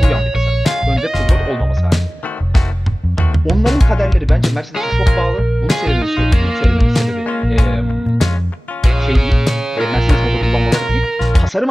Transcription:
Already playing: A#1 C#5
0.03 G#3 C#4 F4, kick, closed hi-hat
0.34 A#1 C#5, muted clean electric guitar stroke
0.65 G#3 C#4 F4 F5, snare, closed hi-hat
0.83 A#1, muted clean electric guitar stroke
0.97 D#5, muted clean electric guitar stroke
1.14 F#1 C#4 F4, snare
1.29 F1 D#3 A3 C4 F#4, kick, closed hi-hat
1.45 A3 C4 F#4
1.60 C2, muted clean electric guitar stroke
1.77 F2, muted clean electric guitar stroke
1.92 muted clean electric guitar stroke, snare, closed hi-hat
2.23 D#3 A3 C4 F#4
2.38 F1 C#5
2.54 D#3 A3 C4 F#4, kick, snare
2.71 muted clean electric guitar stroke
2.86 muted clean electric guitar stroke, mid tom
3.04 F2
3.18 D#2 D#3 A3 C4 F#4, mid tom
3.34 muted clean electric guitar stroke, mid tom
3.50 C2, muted clean electric guitar stroke, floor tom
3.66 A3 C4 F#4, snare
3.81 A#1 G#3 C#4 F4, kick, closed hi-hat
3.97 C#4 F4
4.12 G#1, muted clean electric guitar stroke, kick
4.29 A#2, muted clean electric guitar stroke, kick
4.44 muted clean electric guitar stroke, snare, closed hi-hat
4.75 G#3 C#4 F4 A#4
4.91 A#1, muted clean electric guitar stroke
5.06 G#3 C#4 F4, kick, closed hi-hat
5.23 muted clean electric guitar stroke
5.38 A#1, muted clean electric guitar stroke
5.69 G#3 C#4 F4 G#4, snare, closed hi-hat
5.85 A#1 F4, muted clean electric guitar stroke
6.01 D#4, muted clean electric guitar stroke
6.17 A#1 C#4 F4
6.32 F2 G#3 A#3 C#4 F4, kick, closed hi-hat
6.48 C#4 F4
6.64 F2, muted clean electric guitar stroke, kick
6.80 A#2, muted clean electric guitar stroke, kick
6.95 muted clean electric guitar stroke, snare, closed hi-hat
7.26 G#3 C#4 F4
7.43 A#1
7.58 G#3 C#4 F4, kick, closed hi-hat
7.75 muted clean electric guitar stroke
7.90 muted clean electric guitar stroke
8.06 A#2
8.20 F2 G#3 C#4 F4, snare, closed hi-hat
8.37 muted clean electric guitar stroke
8.52 muted clean electric guitar stroke
8.68 C#4 F4
8.84 A#1 G#3 C#4 F4 G#4 C#5, kick, closed hi-hat
9.00 C#4 F4
9.15 G#1 G#4 C#5, muted clean electric guitar stroke, kick
9.31 A#2, muted clean electric guitar stroke, kick
9.46 G#4 C#5, muted clean electric guitar stroke, snare, closed hi-hat
9.77 G#3 C#4 F4 A#4
9.94 A#1, muted clean electric guitar stroke
10.09 G#3 C#4 F4 A#4, kick, closed hi-hat
10.41 A#1 F4 A#4, muted clean electric guitar stroke
10.72 G#3 C#4 F4 A#4, snare, closed hi-hat
10.88 A#1, muted clean electric guitar stroke
11.03 muted clean electric guitar stroke
11.19 A#1 C#4 F4, snare
11.34 F2 G#3 C#4 F4, kick, closed hi-hat

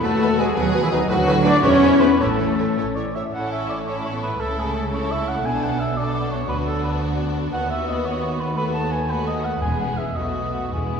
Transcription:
0.03 D#2 B2 F#3 A3 B3 F#4 A4 B4 A5
0.21 B2 B4
0.39 B2 G#3 G#4 B4 G#5
0.56 D#2 B2 F#3 B3 F#4 G#4 B4 F#5
0.74 B2 B4
0.83 E3 E4 E5
0.91 B2 D#3 D#4 B4 D#5
1.08 D2 A2 F#3 B3 F#4 B4 F#5
1.27 A2 B4
1.44 A2 D4 B4 D5 D6
1.63 E2 G#2 E3 B3 C#4 E4 B4 C#5 C#6
1.82 G#2 B4
2.00 G#2 B3 B4 B5
2.19 A1 A2 E3 A3 C#4 A4 C#5 A5
2.40 A2 C#5
2.58 A2 C#5
2.77 A1 A2 A4 C#5
2.95 A2 C#5 D5
3.15 A2 C#5 E5
3.34 A1 A2 C#4 E4 A4 F#5
3.51 E5
3.69 D5
3.87 C#4 E4 A4 C#5
4.05 C#5
4.13 B3
4.23 B4
4.39 C#2 C#3 A3 E4 A4
4.59 G#4
4.76 A4
4.92 A3 E4 A4 C#5
5.11 E5
5.28 F#5
5.44 B1 B2 B3 D4 A4 G#5
5.63 F#5
5.80 E5
5.97 B3 D4 A4 D5
6.14 D5
6.31 C#5
6.49 D2 B3 D4 F#4 B4
6.67 A4
6.83 B4
7.52 D#2 B3 F#4 F#5
7.70 E5
7.88 D#5
8.05 C#5
8.22 C#5
8.40 B4
8.56 A3 B3 F#4 B4
8.75 A5
8.92 G#5
9.08 A3 B3 F#4 B4
9.27 D#5
9.44 F#5
9.61 E1 E2 G#3 B3 G#4 G#5
9.80 F#5
9.97 E5
10.16 B1 B2 A3 B3 F#4 D#5
10.53 F#4
10.72 E1 E2 G#3 B3 E4 G#4

